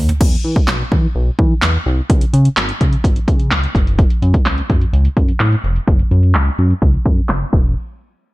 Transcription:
0.00 0.12 D#2 loud
0.09 closed hi-hat medium
0.09 floor tom loud
0.21 0.36 E2 loud
0.21 kick loud
0.21 crash medium
0.44 0.60 E3 medium
0.56 kick medium
0.68 0.83 B1 loud
0.68 snare medium
0.68 clap loud
0.92 1.07 E3 loud
0.92 kick medium
1.15 1.30 B1 loud
1.39 1.54 E3 loud
1.39 kick medium
1.62 1.78 E2 medium
1.62 snare medium
1.62 clap loud
1.86 2.01 C2 medium
2.10 2.25 C#2 loud
2.10 kick loud
2.10 closed hi-hat medium
2.21 closed hi-hat soft
2.33 2.49 C#3 loud
2.33 closed hi-hat medium
2.45 closed hi-hat medium
2.57 2.72 G#1 medium
2.57 snare medium
2.57 clap loud
2.57 closed hi-hat loud
2.69 closed hi-hat medium
2.81 2.96 C#3 loud
2.81 kick medium
2.81 closed hi-hat medium
2.93 closed hi-hat soft
3.04 3.19 G#1 medium
3.04 kick loud
3.04 closed hi-hat loud
3.16 closed hi-hat medium
3.28 3.53 C#3 loud
3.28 kick medium
3.28 closed hi-hat medium
3.40 closed hi-hat soft
3.51 3.67 C#2 medium
3.51 snare medium
3.51 clap loud
3.51 closed hi-hat medium
3.63 closed hi-hat medium
3.75 4.06 F#1 loud
3.75 kick loud
3.75 closed hi-hat medium
3.87 closed hi-hat medium
3.99 kick loud
3.99 closed hi-hat medium
4.10 closed hi-hat soft
4.22 4.38 F#2 loud
4.22 closed hi-hat medium
4.34 kick medium
4.34 closed hi-hat medium
4.46 4.61 C#2 loud
4.46 snare medium
4.46 clap loud
4.46 closed hi-hat loud
4.58 closed hi-hat soft
4.70 4.85 F#2 medium
4.70 kick medium
4.70 closed hi-hat medium
4.81 closed hi-hat soft
4.93 5.08 C#2 medium
4.93 closed hi-hat loud
5.05 closed hi-hat medium
5.17 5.32 F#2 loud
5.17 kick medium
5.17 closed hi-hat medium
5.28 closed hi-hat soft
5.40 5.56 A2 loud
5.40 snare medium
5.40 clap loud
5.40 closed hi-hat medium
5.52 closed hi-hat medium
5.64 5.79 F1 medium
5.64 closed hi-hat medium
5.76 closed hi-hat medium
5.88 6.03 F#1 loud
5.88 kick loud
5.88 closed hi-hat medium
5.99 closed hi-hat medium
6.11 6.36 F#2 loud
6.11 closed hi-hat medium
6.23 closed hi-hat medium
6.35 6.50 C#2 loud
6.35 snare medium
6.35 clap loud
6.35 closed hi-hat loud
6.47 closed hi-hat soft
6.58 6.74 F#2 loud
6.58 closed hi-hat medium
6.70 closed hi-hat soft
6.82 6.97 C#2 medium
6.82 kick loud
6.82 closed hi-hat loud
6.94 closed hi-hat medium
7.06 7.21 F#2 loud
7.06 kick loud
7.06 closed hi-hat medium
7.17 closed hi-hat soft
7.29 7.45 F#1 medium
7.29 snare medium
7.29 clap loud
7.29 closed hi-hat medium
7.41 closed hi-hat medium
7.53 7.75 E1 loud
7.53 kick loud
7.53 crash medium

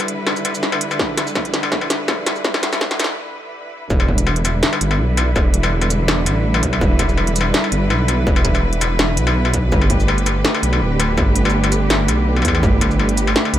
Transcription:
0.00 3.87 D3 medium
0.00 3.86 G3 medium
0.00 3.86 E4 medium
0.00 3.86 B4 medium
0.08 closed hi-hat medium
0.27 snare medium
0.27 struck metal medium
0.36 shaker medium
0.45 closed hi-hat medium
0.45 struck metal soft
0.55 shaker medium
0.63 snare medium
0.72 struck metal medium
0.81 closed hi-hat medium
0.91 struck metal medium
0.91 shaker soft
0.99 kick loud
0.99 snare medium
1.18 snare medium
1.18 closed hi-hat medium
1.18 struck metal medium
1.27 shaker medium
1.35 kick loud
1.35 snare medium
1.35 struck metal soft
1.45 closed hi-hat soft
1.54 snare medium
1.54 closed hi-hat medium
1.63 struck metal medium
1.72 kick loud
1.72 snare medium
1.81 struck metal medium
1.90 snare medium
1.90 closed hi-hat medium
2.08 kick loud
2.08 snare medium
2.08 struck metal medium
2.26 snare medium
2.26 closed hi-hat medium
2.26 struck metal medium
2.26 shaker soft
2.36 shaker soft
2.45 kick medium
2.45 snare medium
2.54 snare medium
2.54 struck metal medium
2.63 snare medium
2.63 closed hi-hat medium
2.73 snare medium
2.73 struck metal medium
2.73 shaker medium
2.81 kick loud
2.81 snare loud
2.91 snare medium
2.91 closed hi-hat soft
3.00 snare loud
3.00 closed hi-hat medium
3.00 struck metal medium
3.04 snare medium
3.90 4.62 E1 loud
3.90 9.68 D3 medium
3.90 9.68 G3 medium
3.90 9.68 E4 medium
3.90 13.58 B4 medium
3.90 kick loud
3.90 shaker soft
4.00 struck metal medium
4.09 kick medium
4.18 closed hi-hat medium
4.18 shaker soft
4.27 struck metal medium
4.36 closed hi-hat soft
4.45 closed hi-hat medium
4.45 struck metal medium
4.45 shaker medium
4.63 snare loud
4.73 struck metal medium
4.81 5.01 G1 loud
4.81 closed hi-hat medium
4.91 struck metal medium
4.99 5.35 B1 medium
5.17 closed hi-hat medium
5.17 struck metal medium
5.36 6.28 E1 loud
5.36 kick loud
5.36 struck metal medium
5.36 shaker soft
5.54 closed hi-hat medium
5.63 struck metal medium
5.63 shaker soft
5.82 closed hi-hat soft
5.82 struck metal medium
5.90 closed hi-hat medium
5.90 shaker medium
6.08 snare loud
6.08 struck metal medium
6.26 6.62 A1 medium
6.26 closed hi-hat medium
6.26 struck metal medium
6.26 shaker soft
6.54 struck metal medium
6.63 6.80 B1 medium
6.63 kick medium
6.63 closed hi-hat medium
6.73 struck metal medium
6.81 7.53 E1 medium
6.81 kick loud
6.81 shaker soft
6.99 kick medium
6.99 closed hi-hat medium
6.99 struck metal medium
7.09 shaker soft
7.17 struck metal medium
7.27 closed hi-hat soft
7.36 closed hi-hat medium
7.36 shaker medium
7.41 struck metal medium
7.54 snare loud
7.64 struck metal medium
7.72 7.92 G1 loud
7.72 closed hi-hat medium
7.90 8.26 B1 medium
7.90 struck metal medium
8.08 closed hi-hat medium
8.08 struck metal medium
8.27 9.19 E1 loud
8.27 kick loud
8.27 shaker soft
8.36 struck metal medium
8.45 kick medium
8.45 closed hi-hat medium
8.55 struck metal medium
8.55 shaker soft
8.73 closed hi-hat soft
8.81 closed hi-hat medium
8.81 struck metal medium
8.81 shaker medium
8.99 snare loud
8.99 struck metal medium
9.17 9.71 B1 loud
9.17 closed hi-hat medium
9.17 shaker soft
9.27 struck metal medium
9.45 struck metal medium
9.54 kick medium
9.54 closed hi-hat medium
9.72 10.44 G1 loud
9.72 13.58 D3 medium
9.72 13.58 A3 medium
9.72 13.58 G4 medium
9.72 kick loud
9.72 shaker soft
9.81 struck metal medium
9.90 kick medium
9.90 closed hi-hat medium
10.00 shaker soft
10.08 struck metal medium
10.18 closed hi-hat soft
10.26 closed hi-hat medium
10.26 struck metal soft
10.26 shaker medium
10.45 snare loud
10.55 struck metal medium
10.63 10.82 B1 loud
10.63 closed hi-hat medium
10.73 struck metal medium
10.81 11.16 D1 medium
11.00 closed hi-hat medium
11.00 struck metal medium
11.18 12.10 G1 loud
11.18 kick loud
11.18 struck metal medium
11.18 shaker soft
11.36 closed hi-hat medium
11.45 struck metal medium
11.50 shaker soft
11.64 closed hi-hat soft
11.64 struck metal medium
11.72 closed hi-hat medium
11.72 shaker medium
11.90 snare loud
11.90 struck metal medium
12.08 12.44 B1 medium
12.08 closed hi-hat medium
12.08 struck metal medium
12.08 shaker soft
12.36 struck metal soft
12.42 12.62 E2 medium
12.42 kick medium
12.42 closed hi-hat medium
12.42 struck metal soft
12.48 struck metal medium
12.55 struck metal medium
12.63 13.35 G1 loud
12.63 kick loud
12.63 shaker soft
12.81 kick medium
12.81 closed hi-hat medium
12.81 struck metal medium
12.91 shaker soft
12.99 struck metal medium
13.09 closed hi-hat soft
13.17 closed hi-hat medium
13.17 shaker medium
13.27 struck metal medium
13.36 snare loud
13.45 struck metal medium
13.53 13.58 B1 loud
13.53 closed hi-hat medium

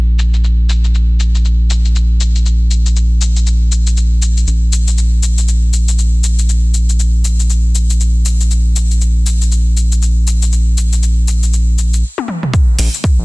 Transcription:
0.00 4.45 A#1 medium
0.19 cabasa medium
0.34 cabasa soft
0.44 cabasa soft
0.69 cabasa medium
0.84 cabasa soft
0.95 cabasa soft
1.20 cabasa medium
1.35 cabasa soft
1.45 cabasa soft
1.70 cabasa medium
1.85 cabasa medium
1.96 cabasa soft
2.21 cabasa medium
2.36 cabasa medium
2.46 cabasa soft
2.71 cabasa medium
2.86 cabasa soft
2.96 cabasa soft
3.21 cabasa medium
3.36 cabasa soft
3.47 cabasa soft
3.72 cabasa medium
3.87 cabasa medium
3.97 cabasa soft
4.22 cabasa medium
4.37 cabasa soft
4.47 12.03 A#1 medium
4.47 cabasa soft
4.73 cabasa medium
4.88 cabasa soft
4.98 cabasa soft
5.23 cabasa medium
5.38 cabasa soft
5.48 cabasa soft
5.73 cabasa medium
5.88 cabasa medium
5.99 cabasa soft
6.24 cabasa medium
6.39 cabasa soft
6.49 cabasa soft
6.74 cabasa medium
6.89 cabasa soft
7.00 cabasa soft
7.25 cabasa medium
7.40 cabasa soft
7.50 cabasa soft
7.75 cabasa medium
7.90 cabasa medium
8.01 cabasa soft
8.26 cabasa medium
8.41 cabasa soft
8.51 cabasa soft
8.76 cabasa medium
8.91 cabasa soft
9.01 cabasa soft
9.26 cabasa medium
9.42 cabasa soft
9.52 cabasa soft
9.77 cabasa medium
9.92 cabasa soft
10.02 cabasa soft
10.27 cabasa medium
10.42 cabasa soft
10.53 cabasa soft
10.78 cabasa medium
10.93 cabasa soft
11.03 cabasa soft
11.28 cabasa medium
11.43 cabasa soft
11.53 cabasa soft
11.79 cabasa medium
11.94 cabasa soft
12.18 high tom soft
12.28 mid tom medium
12.43 mid tom medium
12.54 kick loud
12.54 cabasa soft
12.79 12.88 A#1 loud
12.79 open hi-hat medium
12.79 cabasa medium
12.94 cabasa medium
13.04 kick loud
13.04 cabasa soft
13.19 13.25 A#1 loud

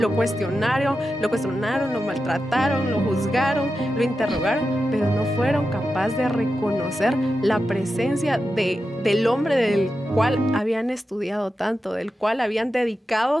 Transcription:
0.00 3.11 D#4 medium
0.00 0.10 G4 medium
0.00 0.10 A#4 medium
0.00 3.54 D#5 medium
0.06 2.52 G#2 soft
0.06 0.50 D#3 soft
0.06 0.45 D#5 soft
0.48 0.92 C3 soft
0.48 1.15 D#3 soft
0.48 0.90 C5 soft
0.90 1.34 D#3 soft
0.90 1.56 D#4 soft
0.90 1.32 D#5 soft
1.31 1.73 C3 soft
1.31 1.73 C4 soft
1.31 1.74 C5 soft
1.72 2.17 D#3 soft
1.72 2.39 D#4 soft
1.72 2.11 D#5 soft
2.13 2.56 C3 soft
2.13 2.56 C4 soft
2.13 2.55 C5 soft
2.55 4.97 G2 soft
2.55 2.99 D#3 soft
2.55 2.94 D#5 soft
2.96 3.40 C3 soft
2.96 3.62 G3 soft
2.96 3.38 C5 soft
3.36 3.80 D#3 soft
3.36 4.03 D#4 soft
3.36 3.78 D#5 soft
3.77 4.20 C3 soft
3.77 4.20 C4 soft
3.77 4.19 C5 soft
4.19 4.63 D#3 soft
4.19 4.85 D#4 soft
4.19 4.58 D#5 medium
4.60 5.01 C3 soft
4.60 5.01 C4 soft
4.60 5.01 C5 soft
5.00 7.47 G#2 medium
5.00 5.44 D#3 soft
5.00 5.39 D#5 soft
5.41 5.84 C3 soft
5.41 6.07 D#3 soft
5.41 5.83 C5 soft
5.83 6.25 D#3 soft
5.83 6.49 D#4 soft
5.83 6.24 D#5 soft
6.24 6.66 C3 soft
6.24 6.66 C4 soft
6.24 6.66 C5 soft
6.65 7.09 D#3 soft
6.65 7.34 D#4 soft
6.65 7.06 D#5 soft
7.07 7.50 C3 soft
7.07 7.51 C4 soft
7.07 7.51 C5 soft
7.51 10.05 A#2 soft
7.51 7.96 F3 soft
7.51 7.92 A#4 soft
7.94 8.38 C#3 soft
7.94 8.64 F3 soft
7.94 8.38 C#5 soft
8.37 8.81 F3 soft
8.37 8.79 C#4 soft
8.37 8.81 A#4 soft
8.80 9.23 C#3 soft
8.80 9.22 C#4 soft
8.80 9.25 C#5 soft
9.24 9.69 F3 soft
9.24 9.93 C#4 soft
9.24 9.65 A#4 soft
9.67 10.09 C#3 soft
9.67 10.10 A#3 soft
9.67 10.10 C#5 soft
10.09 10.60 G#2 soft
10.09 10.60 D#4 medium
10.37 10.60 C4 soft

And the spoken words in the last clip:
Lo cuestionaron, lo cuestionaron, lo maltrataron, lo juzgaron, lo interrogaron, pero no fueron capaces de reconocer la presencia de, del hombre del cual habían estudiado tanto, del cual habían dedicado